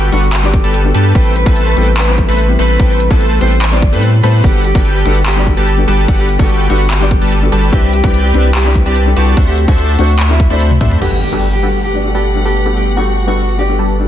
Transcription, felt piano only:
0.11 G3 B3 D4 F#4 A4
0.43 G3 B3 D4 F#4 D5
0.53 G3 B3 D4 F#4 A4
0.84 G3 B3 D4 F#4 A4
1.14 G3 B3 C4 E4 A4
1.45 G3 B3 C4 E4 A4
1.76 G3 B3 C4 E4 A4
2.07 G3 B3 C4 E4 C5
2.17 G3 B3 C4 E4 A4
2.48 G3 B3 C4 E4 G4
2.79 G3 B3 C4 E4 A4
3.10 G3 B3 C4 E4 A4
3.40 G3 B3 C4 E4 A4
3.71 G3 B3 C4 E4 C5
3.92 G3 B3 C4 E4 B4
4.22 G3 B3 C4 E4 C5
4.43 G3 B3 D4 F#4 A4
4.74 G3 B3 D4 F#4 A4
5.05 G3 B3 D4 F#4 A4
5.36 G3 B3 D4 F#4 D5
5.46 G3 B3 D4 F#4 A4
5.77 G3 B3 D4 F#4 A4
6.07 G3 B3 D4 F#4 A4
6.38 G3 B3 D4 F#4 A4
6.69 G3 B3 D4 F#4 A4
7.00 G3 B3 D4 F#4 D5
7.10 G3 B3 D4 F#4 A4
7.41 G3 B3 D4 F#4 A4
7.72 G3 C4 D4 E4 B4
8.03 G3 C4 D4 E4 B4
8.33 G3 C4 D4 E4 B4
8.64 G3 C4 D4 E4 D5
8.74 G3 C4 D4 E4 B4
9.05 G3 C4 D4 E4 A4
9.36 A3 C4 D4 F#4 C5
9.67 A3 C4 D4 F#4 C5
9.98 A3 C4 D4 F#4 C5
10.29 A3 C4 D4 F#4 E5
10.49 A3 C4 D4 F#4 D5
10.80 A3 C4 D4 F#4 E5
11.01 G3 B3 D4 F#4 A4
11.32 G3 B3 D4 F#4 A4
11.62 G3 B3 D4 F#4 A4
11.93 G3 B3 D4 F#4 D5
12.03 G3 B3 D4 F#4 A4
12.34 G3 B3 D4 F#4 A4
12.65 G3 B3 D4 F#4 A4
12.96 G3 B3 D4 F#4 A4
13.26 G3 B3 D4 F#4 A4
13.57 G3 B3 D4 F#4 D5
13.68 G3 B3 D4 F#4 A4
13.99 G3 B3 D4 F#4 A4

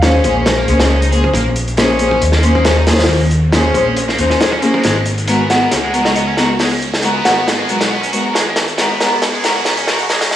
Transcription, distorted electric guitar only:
0.02 C#4
0.58 A#3
0.68 C#4
0.80 A#3
0.90 C#4
1.02 D#4
1.12 G#4
1.34 A#3
1.78 C#4
2.33 A#3
2.44 C#4
2.55 A#3
2.66 C#4
2.78 D#4
2.88 G#4
3.10 A#3
3.53 C#4
4.09 A#3
4.19 D#4
4.30 C#4
4.41 G#3
4.52 C#4
4.63 A#3
4.84 G#3
5.28 B3
5.84 G#3
5.94 B3
6.05 F#3
6.16 B3
6.28 C#4
6.38 F#4
6.60 G#3
7.04 B3
7.59 G#3
7.69 B3
7.81 F#3
7.91 B3
8.02 C#4
8.13 F#4
8.35 G#3
8.78 B3
9.34 G#3
9.44 B3
9.56 F#3
9.66 B3
9.77 C#4
9.88 F#4
10.10 G#3

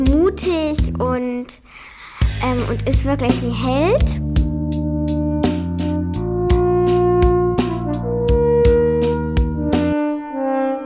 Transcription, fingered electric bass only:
0.07 D2
0.79 E2
2.22 G#1
3.29 A#1
4.01 D2
4.37 D#2
5.44 F2
6.16 A1
6.51 A#1
7.58 A#1
8.29 D2
8.65 D#2
9.72 F2

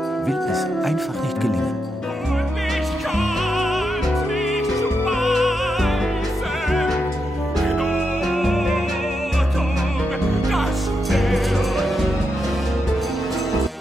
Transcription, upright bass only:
2.25 C#2
2.92 G#1
3.14 G#1
3.36 G#1
4.02 D2
4.69 A1
4.90 A1
5.13 A1
5.79 G1
6.45 D2
6.68 D2
6.89 D2
7.56 F#1
8.22 C#2
8.44 G#1
8.66 D#2
9.32 C#2
9.99 G#1
10.21 G#1
10.43 G#1
11.10 G1
11.76 D2
11.99 F#1
12.20 C#2
12.87 F1
13.54 C2

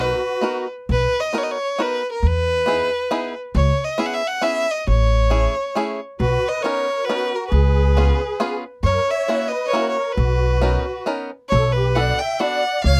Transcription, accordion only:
Already playing: F#4
6.20 F#4
6.48 B4
6.61 A#4
7.04 F#4
7.34 F#4
7.49 G#4
8.84 A#4
9.11 C#5
9.49 B4
9.67 A#4 B4
9.94 A#4
10.15 F#4
11.51 A4
11.76 G4
11.98 D5
12.21 E5
12.43 D5
12.85 C#5

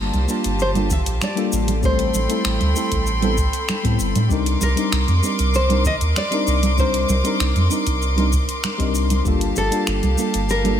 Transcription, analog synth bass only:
0.00 G1
0.14 C2
0.45 G1
1.07 A#1
1.53 A1
2.15 A1
2.45 A1
2.61 D2
2.92 A1
3.85 A2
4.00 G1
4.16 A2
4.31 C2
4.62 C2
4.92 C2
5.08 F2
5.39 C2
6.01 D#2
6.47 C2
7.09 C2
7.40 C2
7.56 F2
7.87 C2
8.80 C2
9.26 G1
9.57 G1
9.88 G1
10.04 C2
10.35 G1

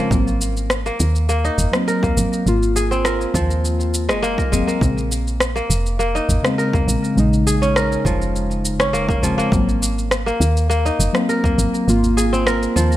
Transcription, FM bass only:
0.11 G#1
1.00 D#2
1.58 F#1
2.17 G#1
2.46 G#1
3.34 D#2
4.09 F#1
4.38 C2
4.52 F#1
4.81 A#1
5.70 F1
6.29 G#1
6.88 A#1
7.17 A#1
8.05 F1
8.79 G#1
8.93 F1
9.52 G#1
10.40 D#2
10.99 F#1
11.58 G#1
11.88 G#1
12.76 D#2

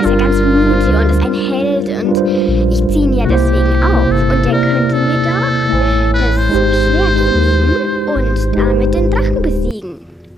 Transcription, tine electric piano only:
Already playing: D4 F4 A#4
0.00 G3 D4
0.05 F4 A#4
0.64 G3 D4
0.68 F4 C5
2.04 G3 D4
2.09 F4 B4
2.17 C5
3.25 C3 A#3
3.29 E4 C5
3.90 C3 A#3
3.95 E4 C5
4.47 C3 A#3
4.52 E4 D5
5.68 A3 E4
5.72 C5 G#5
5.81 C#5
6.49 G#3 D#4
6.54 G4 C5
7.13 G#3 D#4
7.18 G4 B4
7.26 C5
8.53 G#3 D#4
8.57 G4 B4
8.66 C5

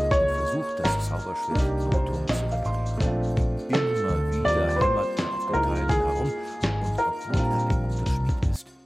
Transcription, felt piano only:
Already playing: A#3 D#4 F4 G#4
1.51 A#3 D4
1.57 D#4 G4
1.93 C5
2.30 D#5
2.52 F5
2.66 C6
2.97 A3 C4
3.03 D4 F4
4.44 G3 A#3 C4
4.49 F4
5.50 G#3 A#3
5.55 D#4 E4
5.65 F4
7.30 G3 C4
7.36 D4 F4

